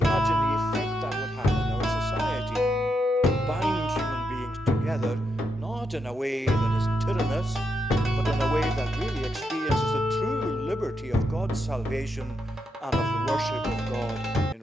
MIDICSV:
0, 0, Header, 1, 5, 480
1, 0, Start_track
1, 0, Tempo, 716846
1, 10, Time_signature, 9, 3, 24, 8
1, 9725, End_track
2, 0, Start_track
2, 0, Title_t, "Bouzouki"
2, 0, Program_c, 0, 25
2, 30, Note_on_c, 0, 64, 97
2, 498, Note_off_c, 0, 64, 0
2, 501, Note_on_c, 0, 66, 82
2, 743, Note_off_c, 0, 66, 0
2, 747, Note_on_c, 0, 67, 86
2, 985, Note_off_c, 0, 67, 0
2, 988, Note_on_c, 0, 66, 86
2, 1224, Note_off_c, 0, 66, 0
2, 1227, Note_on_c, 0, 64, 86
2, 1467, Note_off_c, 0, 64, 0
2, 1470, Note_on_c, 0, 63, 84
2, 1708, Note_off_c, 0, 63, 0
2, 1709, Note_on_c, 0, 59, 85
2, 2182, Note_off_c, 0, 59, 0
2, 2184, Note_on_c, 0, 60, 83
2, 2424, Note_on_c, 0, 63, 81
2, 2426, Note_off_c, 0, 60, 0
2, 2666, Note_off_c, 0, 63, 0
2, 2670, Note_on_c, 0, 64, 73
2, 3596, Note_off_c, 0, 64, 0
2, 4338, Note_on_c, 0, 64, 79
2, 4815, Note_off_c, 0, 64, 0
2, 4818, Note_on_c, 0, 66, 78
2, 5056, Note_off_c, 0, 66, 0
2, 5059, Note_on_c, 0, 67, 83
2, 5298, Note_off_c, 0, 67, 0
2, 5300, Note_on_c, 0, 66, 81
2, 5334, Note_off_c, 0, 66, 0
2, 5337, Note_on_c, 0, 64, 69
2, 5387, Note_off_c, 0, 64, 0
2, 5390, Note_on_c, 0, 66, 79
2, 5524, Note_off_c, 0, 66, 0
2, 5526, Note_on_c, 0, 64, 78
2, 5574, Note_off_c, 0, 64, 0
2, 5577, Note_on_c, 0, 66, 66
2, 5626, Note_off_c, 0, 66, 0
2, 5628, Note_on_c, 0, 64, 80
2, 5772, Note_off_c, 0, 64, 0
2, 5774, Note_on_c, 0, 66, 84
2, 5824, Note_off_c, 0, 66, 0
2, 5832, Note_on_c, 0, 66, 61
2, 5871, Note_off_c, 0, 66, 0
2, 5879, Note_on_c, 0, 66, 62
2, 5926, Note_off_c, 0, 66, 0
2, 5934, Note_on_c, 0, 66, 51
2, 5972, Note_off_c, 0, 66, 0
2, 5980, Note_on_c, 0, 66, 58
2, 6027, Note_off_c, 0, 66, 0
2, 6035, Note_on_c, 0, 66, 55
2, 6073, Note_off_c, 0, 66, 0
2, 6082, Note_on_c, 0, 66, 59
2, 6127, Note_off_c, 0, 66, 0
2, 6135, Note_on_c, 0, 66, 53
2, 6177, Note_off_c, 0, 66, 0
2, 6185, Note_on_c, 0, 66, 65
2, 6234, Note_off_c, 0, 66, 0
2, 6263, Note_on_c, 0, 67, 81
2, 6305, Note_off_c, 0, 67, 0
2, 6308, Note_on_c, 0, 69, 73
2, 6353, Note_off_c, 0, 69, 0
2, 6361, Note_on_c, 0, 67, 88
2, 6502, Note_off_c, 0, 67, 0
2, 6504, Note_on_c, 0, 69, 96
2, 8153, Note_off_c, 0, 69, 0
2, 8653, Note_on_c, 0, 64, 95
2, 8888, Note_off_c, 0, 64, 0
2, 8890, Note_on_c, 0, 63, 84
2, 9136, Note_on_c, 0, 60, 74
2, 9140, Note_off_c, 0, 63, 0
2, 9175, Note_off_c, 0, 60, 0
2, 9183, Note_on_c, 0, 60, 50
2, 9223, Note_off_c, 0, 60, 0
2, 9231, Note_on_c, 0, 60, 57
2, 9276, Note_off_c, 0, 60, 0
2, 9284, Note_on_c, 0, 60, 50
2, 9326, Note_off_c, 0, 60, 0
2, 9334, Note_on_c, 0, 60, 53
2, 9377, Note_off_c, 0, 60, 0
2, 9385, Note_on_c, 0, 60, 46
2, 9428, Note_off_c, 0, 60, 0
2, 9436, Note_on_c, 0, 60, 55
2, 9473, Note_off_c, 0, 60, 0
2, 9481, Note_on_c, 0, 60, 51
2, 9528, Note_off_c, 0, 60, 0
2, 9536, Note_on_c, 0, 60, 74
2, 9589, Note_off_c, 0, 60, 0
2, 9607, Note_on_c, 0, 60, 79
2, 9725, Note_off_c, 0, 60, 0
2, 9725, End_track
3, 0, Start_track
3, 0, Title_t, "Upright bass"
3, 0, Program_c, 1, 32
3, 14, Note_on_c, 1, 33, 95
3, 947, Note_off_c, 1, 33, 0
3, 972, Note_on_c, 1, 33, 85
3, 1906, Note_off_c, 1, 33, 0
3, 2176, Note_on_c, 1, 33, 89
3, 3109, Note_off_c, 1, 33, 0
3, 3133, Note_on_c, 1, 33, 87
3, 4068, Note_off_c, 1, 33, 0
3, 4336, Note_on_c, 1, 33, 99
3, 5269, Note_off_c, 1, 33, 0
3, 5296, Note_on_c, 1, 33, 89
3, 6230, Note_off_c, 1, 33, 0
3, 6496, Note_on_c, 1, 33, 78
3, 7429, Note_off_c, 1, 33, 0
3, 7459, Note_on_c, 1, 33, 79
3, 8391, Note_off_c, 1, 33, 0
3, 8656, Note_on_c, 1, 33, 81
3, 9109, Note_off_c, 1, 33, 0
3, 9138, Note_on_c, 1, 33, 76
3, 9590, Note_off_c, 1, 33, 0
3, 9616, Note_on_c, 1, 40, 83
3, 9725, Note_off_c, 1, 40, 0
3, 9725, End_track
4, 0, Start_track
4, 0, Title_t, "Darbuka"
4, 11, Note_on_c, 9, 64, 98
4, 78, Note_off_c, 9, 64, 0
4, 490, Note_on_c, 9, 63, 68
4, 557, Note_off_c, 9, 63, 0
4, 970, Note_on_c, 9, 64, 103
4, 1037, Note_off_c, 9, 64, 0
4, 1211, Note_on_c, 9, 63, 70
4, 1277, Note_off_c, 9, 63, 0
4, 1451, Note_on_c, 9, 63, 70
4, 1518, Note_off_c, 9, 63, 0
4, 1691, Note_on_c, 9, 62, 29
4, 1758, Note_off_c, 9, 62, 0
4, 2167, Note_on_c, 9, 64, 110
4, 2234, Note_off_c, 9, 64, 0
4, 2651, Note_on_c, 9, 63, 66
4, 2718, Note_off_c, 9, 63, 0
4, 3126, Note_on_c, 9, 64, 106
4, 3193, Note_off_c, 9, 64, 0
4, 3366, Note_on_c, 9, 63, 70
4, 3433, Note_off_c, 9, 63, 0
4, 3607, Note_on_c, 9, 63, 70
4, 3674, Note_off_c, 9, 63, 0
4, 3851, Note_on_c, 9, 62, 28
4, 3918, Note_off_c, 9, 62, 0
4, 4330, Note_on_c, 9, 64, 97
4, 4397, Note_off_c, 9, 64, 0
4, 4809, Note_on_c, 9, 63, 65
4, 4876, Note_off_c, 9, 63, 0
4, 5290, Note_on_c, 9, 64, 91
4, 5357, Note_off_c, 9, 64, 0
4, 5532, Note_on_c, 9, 63, 71
4, 5599, Note_off_c, 9, 63, 0
4, 5772, Note_on_c, 9, 63, 65
4, 5839, Note_off_c, 9, 63, 0
4, 6014, Note_on_c, 9, 62, 26
4, 6081, Note_off_c, 9, 62, 0
4, 6489, Note_on_c, 9, 64, 101
4, 6556, Note_off_c, 9, 64, 0
4, 6974, Note_on_c, 9, 63, 66
4, 7041, Note_off_c, 9, 63, 0
4, 7217, Note_on_c, 9, 62, 26
4, 7284, Note_off_c, 9, 62, 0
4, 7454, Note_on_c, 9, 64, 90
4, 7521, Note_off_c, 9, 64, 0
4, 7697, Note_on_c, 9, 63, 65
4, 7764, Note_off_c, 9, 63, 0
4, 7938, Note_on_c, 9, 63, 59
4, 8005, Note_off_c, 9, 63, 0
4, 8174, Note_on_c, 9, 63, 57
4, 8234, Note_on_c, 9, 62, 57
4, 8241, Note_off_c, 9, 63, 0
4, 8294, Note_on_c, 9, 63, 62
4, 8301, Note_off_c, 9, 62, 0
4, 8359, Note_on_c, 9, 62, 69
4, 8361, Note_off_c, 9, 63, 0
4, 8419, Note_on_c, 9, 63, 76
4, 8426, Note_off_c, 9, 62, 0
4, 8477, Note_on_c, 9, 62, 76
4, 8486, Note_off_c, 9, 63, 0
4, 8535, Note_on_c, 9, 63, 80
4, 8544, Note_off_c, 9, 62, 0
4, 8593, Note_on_c, 9, 62, 83
4, 8602, Note_off_c, 9, 63, 0
4, 8656, Note_on_c, 9, 64, 90
4, 8659, Note_off_c, 9, 62, 0
4, 8723, Note_off_c, 9, 64, 0
4, 8894, Note_on_c, 9, 62, 26
4, 8961, Note_off_c, 9, 62, 0
4, 9132, Note_on_c, 9, 63, 62
4, 9199, Note_off_c, 9, 63, 0
4, 9608, Note_on_c, 9, 64, 86
4, 9675, Note_off_c, 9, 64, 0
4, 9725, End_track
5, 0, Start_track
5, 0, Title_t, "Frame drum"
5, 9, Note_on_c, 9, 64, 90
5, 76, Note_off_c, 9, 64, 0
5, 489, Note_on_c, 9, 64, 66
5, 556, Note_off_c, 9, 64, 0
5, 967, Note_on_c, 9, 64, 91
5, 1034, Note_off_c, 9, 64, 0
5, 1207, Note_on_c, 9, 64, 70
5, 1274, Note_off_c, 9, 64, 0
5, 1448, Note_on_c, 9, 64, 62
5, 1515, Note_off_c, 9, 64, 0
5, 2167, Note_on_c, 9, 64, 99
5, 2234, Note_off_c, 9, 64, 0
5, 2652, Note_on_c, 9, 64, 70
5, 2719, Note_off_c, 9, 64, 0
5, 3130, Note_on_c, 9, 64, 90
5, 3197, Note_off_c, 9, 64, 0
5, 3369, Note_on_c, 9, 64, 69
5, 3436, Note_off_c, 9, 64, 0
5, 3611, Note_on_c, 9, 64, 69
5, 3678, Note_off_c, 9, 64, 0
5, 4335, Note_on_c, 9, 64, 92
5, 4402, Note_off_c, 9, 64, 0
5, 4817, Note_on_c, 9, 64, 75
5, 4884, Note_off_c, 9, 64, 0
5, 5293, Note_on_c, 9, 64, 88
5, 5360, Note_off_c, 9, 64, 0
5, 5535, Note_on_c, 9, 64, 65
5, 5602, Note_off_c, 9, 64, 0
5, 5778, Note_on_c, 9, 64, 65
5, 5845, Note_off_c, 9, 64, 0
5, 6496, Note_on_c, 9, 64, 81
5, 6563, Note_off_c, 9, 64, 0
5, 6981, Note_on_c, 9, 64, 60
5, 7048, Note_off_c, 9, 64, 0
5, 7459, Note_on_c, 9, 64, 83
5, 7526, Note_off_c, 9, 64, 0
5, 7697, Note_on_c, 9, 64, 66
5, 7764, Note_off_c, 9, 64, 0
5, 7937, Note_on_c, 9, 64, 61
5, 8004, Note_off_c, 9, 64, 0
5, 8656, Note_on_c, 9, 64, 75
5, 8723, Note_off_c, 9, 64, 0
5, 9136, Note_on_c, 9, 64, 62
5, 9203, Note_off_c, 9, 64, 0
5, 9615, Note_on_c, 9, 64, 82
5, 9682, Note_off_c, 9, 64, 0
5, 9725, End_track
0, 0, End_of_file